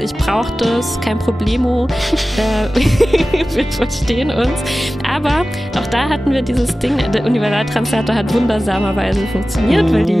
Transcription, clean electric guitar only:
0, 0, Header, 1, 2, 480
1, 0, Start_track
1, 0, Tempo, 851064
1, 1066, Time_signature, 6, 3, 24, 8
1, 5669, End_track
2, 0, Start_track
2, 0, Title_t, "Clean electric guitar"
2, 0, Program_c, 0, 27
2, 0, Note_on_c, 0, 62, 101
2, 81, Note_off_c, 0, 62, 0
2, 84, Note_on_c, 0, 63, 76
2, 115, Note_off_c, 0, 63, 0
2, 123, Note_on_c, 0, 64, 99
2, 338, Note_off_c, 0, 64, 0
2, 370, Note_on_c, 0, 65, 98
2, 876, Note_off_c, 0, 65, 0
2, 1311, Note_on_c, 0, 59, 87
2, 1550, Note_off_c, 0, 59, 0
2, 1552, Note_on_c, 0, 60, 93
2, 1772, Note_off_c, 0, 60, 0
2, 1797, Note_on_c, 0, 62, 102
2, 2015, Note_off_c, 0, 62, 0
2, 2029, Note_on_c, 0, 62, 99
2, 2275, Note_off_c, 0, 62, 0
2, 2282, Note_on_c, 0, 59, 90
2, 2498, Note_off_c, 0, 59, 0
2, 2520, Note_on_c, 0, 60, 105
2, 2931, Note_off_c, 0, 60, 0
2, 2963, Note_on_c, 0, 58, 69
2, 2994, Note_off_c, 0, 58, 0
2, 3003, Note_on_c, 0, 59, 90
2, 3242, Note_off_c, 0, 59, 0
2, 3251, Note_on_c, 0, 57, 80
2, 3756, Note_off_c, 0, 57, 0
2, 4198, Note_on_c, 0, 59, 99
2, 4435, Note_off_c, 0, 59, 0
2, 4438, Note_on_c, 0, 60, 96
2, 4679, Note_off_c, 0, 60, 0
2, 4688, Note_on_c, 0, 62, 104
2, 4750, Note_off_c, 0, 62, 0
2, 4926, Note_on_c, 0, 62, 100
2, 5163, Note_off_c, 0, 62, 0
2, 5171, Note_on_c, 0, 59, 96
2, 5402, Note_off_c, 0, 59, 0
2, 5404, Note_on_c, 0, 60, 100
2, 5669, Note_off_c, 0, 60, 0
2, 5669, End_track
0, 0, End_of_file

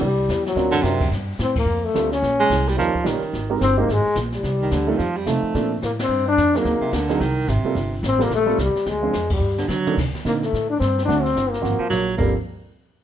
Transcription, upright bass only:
0, 0, Header, 1, 3, 480
1, 0, Start_track
1, 0, Key_signature, -2, "minor"
1, 0, Tempo, 276753
1, 14, Time_signature, 4, 2, 24, 8
1, 22610, End_track
2, 0, Start_track
2, 0, Title_t, "Upright bass"
2, 0, Program_c, 0, 32
2, 18, Note_on_c, 0, 36, 82
2, 481, Note_off_c, 0, 36, 0
2, 502, Note_on_c, 0, 40, 93
2, 951, Note_off_c, 0, 40, 0
2, 961, Note_on_c, 0, 38, 80
2, 1431, Note_off_c, 0, 38, 0
2, 1442, Note_on_c, 0, 42, 86
2, 1911, Note_off_c, 0, 42, 0
2, 1928, Note_on_c, 0, 43, 78
2, 2394, Note_off_c, 0, 43, 0
2, 2412, Note_on_c, 0, 45, 85
2, 2855, Note_off_c, 0, 45, 0
2, 2865, Note_on_c, 0, 41, 83
2, 3342, Note_off_c, 0, 41, 0
2, 3372, Note_on_c, 0, 38, 88
2, 3836, Note_off_c, 0, 38, 0
2, 3857, Note_on_c, 0, 34, 84
2, 4318, Note_off_c, 0, 34, 0
2, 4334, Note_on_c, 0, 36, 89
2, 4797, Note_off_c, 0, 36, 0
2, 4825, Note_on_c, 0, 39, 85
2, 5087, Note_off_c, 0, 39, 0
2, 5298, Note_on_c, 0, 34, 87
2, 5564, Note_off_c, 0, 34, 0
2, 5779, Note_on_c, 0, 32, 79
2, 6240, Note_off_c, 0, 32, 0
2, 6261, Note_on_c, 0, 31, 89
2, 6721, Note_off_c, 0, 31, 0
2, 6739, Note_on_c, 0, 32, 85
2, 7004, Note_off_c, 0, 32, 0
2, 7207, Note_on_c, 0, 34, 92
2, 7674, Note_off_c, 0, 34, 0
2, 7682, Note_on_c, 0, 36, 80
2, 8151, Note_off_c, 0, 36, 0
2, 8175, Note_on_c, 0, 38, 86
2, 8638, Note_off_c, 0, 38, 0
2, 8654, Note_on_c, 0, 41, 84
2, 9117, Note_off_c, 0, 41, 0
2, 9130, Note_on_c, 0, 48, 88
2, 9399, Note_off_c, 0, 48, 0
2, 9617, Note_on_c, 0, 46, 80
2, 10079, Note_off_c, 0, 46, 0
2, 10091, Note_on_c, 0, 45, 79
2, 10541, Note_off_c, 0, 45, 0
2, 10552, Note_on_c, 0, 43, 85
2, 11026, Note_off_c, 0, 43, 0
2, 11055, Note_on_c, 0, 41, 90
2, 11518, Note_off_c, 0, 41, 0
2, 11530, Note_on_c, 0, 39, 81
2, 11794, Note_off_c, 0, 39, 0
2, 12014, Note_on_c, 0, 38, 83
2, 12477, Note_off_c, 0, 38, 0
2, 12489, Note_on_c, 0, 36, 87
2, 12955, Note_off_c, 0, 36, 0
2, 12967, Note_on_c, 0, 32, 86
2, 13227, Note_off_c, 0, 32, 0
2, 13443, Note_on_c, 0, 31, 85
2, 13911, Note_off_c, 0, 31, 0
2, 13924, Note_on_c, 0, 33, 91
2, 14392, Note_off_c, 0, 33, 0
2, 14401, Note_on_c, 0, 34, 86
2, 14870, Note_off_c, 0, 34, 0
2, 14889, Note_on_c, 0, 36, 89
2, 15152, Note_off_c, 0, 36, 0
2, 15368, Note_on_c, 0, 38, 82
2, 15833, Note_off_c, 0, 38, 0
2, 15849, Note_on_c, 0, 41, 81
2, 16294, Note_off_c, 0, 41, 0
2, 16304, Note_on_c, 0, 43, 79
2, 16781, Note_off_c, 0, 43, 0
2, 16800, Note_on_c, 0, 50, 91
2, 17269, Note_off_c, 0, 50, 0
2, 17302, Note_on_c, 0, 48, 72
2, 17555, Note_off_c, 0, 48, 0
2, 17776, Note_on_c, 0, 46, 85
2, 18237, Note_off_c, 0, 46, 0
2, 18264, Note_on_c, 0, 45, 77
2, 18722, Note_off_c, 0, 45, 0
2, 18739, Note_on_c, 0, 43, 85
2, 19199, Note_off_c, 0, 43, 0
2, 19219, Note_on_c, 0, 38, 77
2, 19679, Note_off_c, 0, 38, 0
2, 19698, Note_on_c, 0, 31, 79
2, 20159, Note_off_c, 0, 31, 0
2, 20176, Note_on_c, 0, 32, 73
2, 20432, Note_off_c, 0, 32, 0
2, 20645, Note_on_c, 0, 34, 87
2, 21113, Note_off_c, 0, 34, 0
2, 21127, Note_on_c, 0, 31, 81
2, 21398, Note_off_c, 0, 31, 0
2, 22610, End_track
3, 0, Start_track
3, 0, Title_t, "Muted upright bass strokes"
3, 5115, Note_on_c, 9, 29, 42
3, 5288, Note_off_c, 9, 29, 0
3, 5576, Note_on_c, 9, 29, 34
3, 5749, Note_off_c, 9, 29, 0
3, 7022, Note_on_c, 9, 29, 39
3, 7195, Note_off_c, 9, 29, 0
3, 9412, Note_on_c, 9, 29, 35
3, 9586, Note_off_c, 9, 29, 0
3, 11804, Note_on_c, 9, 29, 42
3, 11977, Note_off_c, 9, 29, 0
3, 15162, Note_on_c, 9, 29, 36
3, 15336, Note_off_c, 9, 29, 0
3, 17566, Note_on_c, 9, 29, 39
3, 17739, Note_off_c, 9, 29, 0
3, 20442, Note_on_c, 9, 29, 37
3, 20616, Note_off_c, 9, 29, 0
3, 22610, End_track
0, 0, End_of_file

